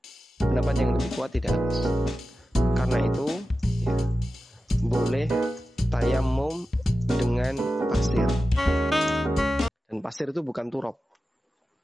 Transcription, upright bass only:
X:1
M:3/4
L:1/8
Q:"Swing" 1/4=167
K:Ebphr
V:1 name="Upright bass" clef=bass
z2 B,,,3 z | z2 B,,,3 z | z2 B,,,3 z | z2 B,,,3 z |
z2 B,,,3 z | z2 B,,,3 z | z2 B,,,3 z | z2 B,,,3 z |
E,,4 D,,2 |]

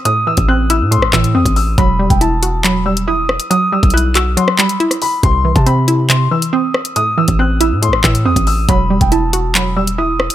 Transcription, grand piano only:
X:1
M:4/4
L:1/16
Q:1/4=139
K:Em
V:1 name="Grand piano"
^d'2 e'2 f'2 e'2 c'2 e'2 d'2 e'2 | b3 g a4 b2 e'2 ^d'2 z2 | ^d'2 e'2 f'2 e'2 c'2 b4 b2 | c'3 a b4 c'2 e'2 ^d'2 z2 |
^d'2 e'2 f'2 e'2 c'2 e'2 d'2 e'2 | b3 g a4 b2 e'2 ^d'2 z2 |]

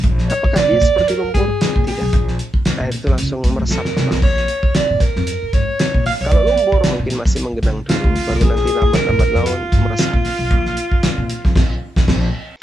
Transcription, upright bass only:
X:1
M:4/4
L:1/16
Q:"Swing 16ths" 1/4=115
K:Bbmix
V:1 name="Upright bass" clef=bass
B,,,2 z3 B,, z F,, z2 A,, z2 B,, z _C,, | B,,,2 z3 B,, z F,, _D,, z =D,, B,,, F,, z C,, _C,, | B,,,2 z3 B,, z F,, z2 A,, z2 B,, z _C,, | B,,,2 z3 B,, z F,, z2 _D,, z2 =D,, z _C,, |
B,,,2 z3 B,, z F,, z2 A,, z2 B,, z _C,, | B,,,2 z3 B,, z F,, B,,,2 z B,,, B,,,2 z2 |]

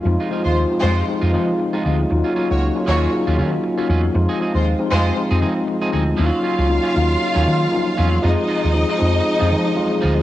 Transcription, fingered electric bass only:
X:1
M:4/4
L:1/16
Q:"Swing 16ths" 1/4=117
K:Ebdor
V:1 name="Fingered electric bass" clef=bass
F,, z2 E,,2 z F,,2 z F,, F,2 z2 =D,,2 | E,, z2 D,,2 z E,,2 z E,, E,2 z2 _F,,2 | F,, z2 E,,2 z F,,2 z F,, F,2 z2 =D,,2 | E,, z2 D,,2 z E,,2 z E,, E,2 z2 _F,,2 |
F,, z2 E,,2 z F,,2 z F,, F,2 z2 =D,,2 |]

